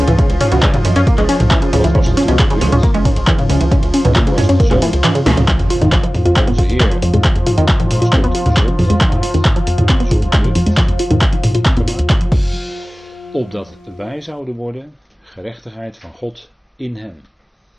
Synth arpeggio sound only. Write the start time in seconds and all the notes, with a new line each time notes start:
0.08 E3
0.19 C#3
0.41 C#4
0.52 B2
0.63 C#3
0.74 C#3
0.96 C#4
1.07 A#3
1.18 G#3
1.29 C#4
1.51 E3
1.62 C#3
1.73 C#3
1.84 E3
1.95 C#3
2.17 C#4
2.28 B2
2.39 C#3
2.50 C#3
2.72 C#4
2.83 A#3
2.95 G#3
3.06 C#4
3.28 E3
3.39 C#3
3.50 C#3
3.61 E3
3.72 C#3
3.94 C#4
4.05 B2
4.16 C#3
4.27 C#3
4.49 C#4
4.60 A#3
4.71 G#3
4.82 E3
5.04 E3
5.15 C#3
5.26 B2
5.37 C#3
5.48 F3
5.70 F4
5.81 D#3
5.92 F3
6.03 F3
6.25 F4
6.36 C4
6.47 B3
6.58 F4
6.81 G#3
6.92 F3
7.03 F3
7.14 G#3
7.25 F3
7.47 F4
7.58 D#3
7.69 F3
7.80 F3
8.02 F4
8.13 C4
8.24 B3
8.35 F4
8.57 G#3
8.68 F3
8.79 F3
8.90 G#3
9.01 F3
9.23 F4
9.34 D#3
9.45 F3
9.56 F3
9.78 F4
9.89 C4
10.00 B3
10.11 F4
10.33 G#3
10.45 F3
10.55 F3
10.67 G#3
10.78 F3
11.00 F4
11.11 D#3
11.22 F3
11.33 F3
11.55 F4
11.66 C4
11.77 B3
11.88 F4
12.10 G#3
12.21 F3
12.32 F3